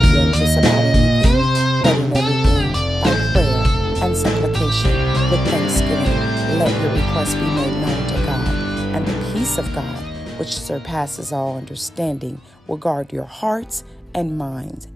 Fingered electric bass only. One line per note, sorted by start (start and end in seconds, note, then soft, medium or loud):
0.04 0.33 D#2 medium
0.34 0.63 D#2 medium
0.63 0.92 A#2 medium
0.95 1.23 A#2 medium
1.24 1.81 C3 medium
1.84 2.13 C3 medium
2.15 2.43 C3 medium
2.45 2.73 F1 medium
2.75 3.03 F1 medium
3.05 3.34 A1 medium
3.35 3.64 A1 medium
3.65 3.94 F1 medium
3.96 4.24 F1 medium
4.26 4.54 A1 medium
4.56 4.84 A1 medium
4.86 5.14 C2 medium
5.16 5.44 C2 medium
5.46 5.75 G2 medium
5.77 6.05 G2 medium
6.07 6.63 A2 medium
6.66 6.94 A2 medium
6.97 7.25 G1 medium
7.26 7.55 G1 medium
7.56 7.85 G1 medium
7.87 8.15 B1 medium
8.17 8.45 B1 medium
8.47 8.75 G1 medium
8.78 9.06 G1 medium
9.08 9.36 B1 medium
9.38 9.66 B1 medium
9.67 9.95 D#2 medium
9.99 10.27 D#2 medium
10.28 10.56 A#2 medium
10.57 10.86 A#2 medium
10.87 11.44 C3 medium
11.47 11.76 C3 medium
11.76 12.09 E2 medium
12.08 12.36 F1 medium
12.37 12.66 F1 medium
12.67 12.96 A1 medium
12.98 13.27 A1 medium
13.28 13.57 F1 medium
13.59 13.87 F1 medium
13.89 14.17 A1 medium
14.19 14.44 A1 medium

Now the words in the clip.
be anxious about anything, but in everything, by prayer and supplication, with thanksgiving, let your requests be made known to God, and the peace of God, which surpasses all understanding, will guard your hearts and minds